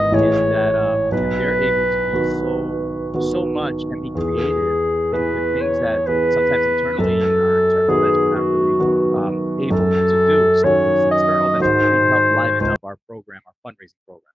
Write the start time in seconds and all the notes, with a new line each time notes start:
Already playing: G#1 E3 B3 G#4 D#5
0.12 A1 E3 E4 G#4 C#5
1.12 B1 B4
2.13 D#3 B3 F#4
3.14 D#3 B3 F#4
4.15 E2 G#4
5.13 E3 B3 G#4 B4
5.61 C#5
6.07 E3 B3 G#4 B4
6.99 F#2 A4
7.88 D#3 B3 F#4 G#4
8.35 F#4
8.80 D#3 B3 F#4
9.71 F#2 A4
10.64 D#3 C#4 F#4 C#5
11.11 D#5
11.60 G#2 D#3 G#3 F#4 C5
12.60 C#2 C5